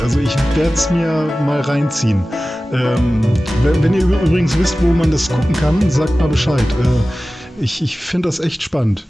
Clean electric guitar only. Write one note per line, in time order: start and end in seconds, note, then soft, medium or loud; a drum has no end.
0.00 0.11 E4 medium
0.00 0.12 A4 medium
0.00 0.12 C#5 medium
0.12 0.27 E4 medium
0.12 0.25 A4 medium
0.12 0.24 C#5 medium
0.38 muted clean electric guitar stroke soft
0.51 0.63 E4 medium
0.51 0.63 A4 medium
0.51 0.64 C#5 medium
0.64 muted clean electric guitar stroke soft
0.77 muted clean electric guitar stroke medium
2.96 3.16 F#4 medium
2.96 3.09 B4 loud
2.96 3.08 D5 medium
3.10 muted clean electric guitar stroke soft
3.22 3.36 F#4 medium
3.22 3.35 B4 medium
3.22 3.34 D5 medium
3.35 3.51 F#4 soft
3.35 3.51 B4 medium
3.35 3.51 D5 medium
3.61 muted clean electric guitar stroke medium
3.74 3.94 F#4 medium
3.74 3.87 B4 medium
3.74 3.86 D5 medium
3.87 muted clean electric guitar stroke soft
4.00 muted clean electric guitar stroke soft
4.13 4.24 F#4 medium
4.13 4.25 B4 medium
4.13 4.26 D5 medium
4.26 4.41 F#4 medium
4.26 4.39 B4 medium
4.26 4.38 D5 medium
4.39 muted clean electric guitar stroke soft
4.52 muted clean electric guitar stroke soft
4.65 4.76 F#4 medium
4.65 4.77 B4 medium
4.65 4.78 D5 medium
4.78 muted clean electric guitar stroke soft
4.91 muted clean electric guitar stroke medium
5.03 5.23 F#4 medium
5.03 5.16 B4 medium
5.03 5.15 D5 medium
5.16 muted clean electric guitar stroke medium
5.29 5.42 F#4 medium
5.29 5.42 B4 medium
5.29 5.41 D5 medium
5.42 5.58 F#4 medium
5.42 5.58 B4 medium
5.42 5.58 D5 medium
5.68 muted clean electric guitar stroke medium
5.81 6.01 F#4 medium
5.81 5.94 B4 medium
5.81 5.93 D5 medium
5.94 muted clean electric guitar stroke soft
6.07 muted clean electric guitar stroke soft
6.20 6.31 F#4 medium
6.20 6.32 B4 medium
6.20 6.33 D5 loud
6.33 6.48 F#4 medium
6.33 6.46 B4 medium
6.33 6.45 D5 medium
6.46 muted clean electric guitar stroke medium
6.59 muted clean electric guitar stroke soft
6.71 6.83 F#4 medium
6.71 6.84 B4 medium
6.71 6.85 D5 medium
6.84 7.00 F#4 medium
6.84 7.01 B4 medium
6.84 7.01 D#5 loud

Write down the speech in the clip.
Also ich werde es mir mal reinziehen. Ähm, wenn, wenn, ihr übrigens wisst, wo man das gucken kann, sagt mal Bescheid. Äh, ich ich finde das echt spannend.